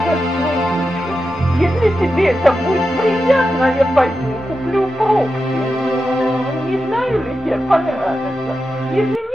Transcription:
Already playing: cello section F2, viola section C4, violin section A4 F5 C6 D6 D#6, synth texture A4 C5 F5
0.56 grand piano C5 C6
1.10 grand piano F5 D6
1.39 double bass section F1, cello section F2, viola section C4, violin section A4 F5, synth texture A4 C5 F5
1.72 violin section E6
3.36 grand piano G6
4.20 double bass section C2, cello section C3, viola section C4, violin section G4 E5, synth texture G4 C5 E5
6.20 grand piano A6
7.06 double bass section C2, cello section C3, viola section C4, violin section G4 E5, synth texture G4 C5 E5, swell
7.97 grand piano D6

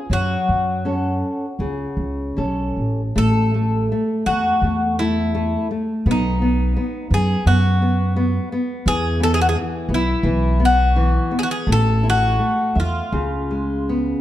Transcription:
0.10 upright bass F#2, nylon-string guitar F#3, bouzouki F#4
0.49 upright bass F#2
0.85 nylon-string guitar C#4 F#4 A4
1.59 upright bass C#2, nylon-string guitar C#3
1.97 upright bass C#2
2.37 upright bass B1, nylon-string guitar C#4 F#4 A4
2.77 upright bass A1
3.16 upright bass A1, nylon-string guitar A3, bouzouki A4
3.54 nylon-string guitar A3
3.92 nylon-string guitar A3
4.26 upright bass E2, nylon-string guitar A3, bouzouki F#4
4.62 upright bass E2, nylon-string guitar A3
4.99 nylon-string guitar A3, bouzouki E4
5.35 nylon-string guitar A3
5.71 nylon-string guitar A3
6.06 upright bass B1, nylon-string guitar B3
6.11 bouzouki D#4
6.42 nylon-string guitar B3
6.76 nylon-string guitar B3
7.10 upright bass F#2, nylon-string guitar B3, bouzouki G#4
7.46 upright bass F#2, nylon-string guitar B3, bouzouki F#4
7.82 nylon-string guitar B3
8.16 nylon-string guitar B3
8.52 nylon-string guitar B3
8.86 upright bass E2, nylon-string guitar E3, bouzouki G#4
9.20 nylon-string guitar B3, bouzouki A4
9.34 bouzouki G#4
9.41 bouzouki F#4
9.49 bouzouki G#4
9.56 nylon-string guitar E3
9.89 upright bass B1, nylon-string guitar B3
9.94 bouzouki E4
10.23 upright bass B1, nylon-string guitar E3
10.60 nylon-string guitar B3
10.65 bouzouki F#4
10.96 nylon-string guitar E3
11.31 nylon-string guitar B3
11.39 bouzouki G#4
11.43 bouzouki F#4
11.51 bouzouki G#4
11.67 upright bass A1, nylon-string guitar A3
11.72 bouzouki A4
12.03 nylon-string guitar E4
12.10 bouzouki F#4
12.39 nylon-string guitar A3
12.75 upright bass E2, nylon-string guitar E5
12.80 bouzouki F4
13.12 upright bass C#2, nylon-string guitar C#3
13.51 nylon-string guitar G#3
13.89 nylon-string guitar B3

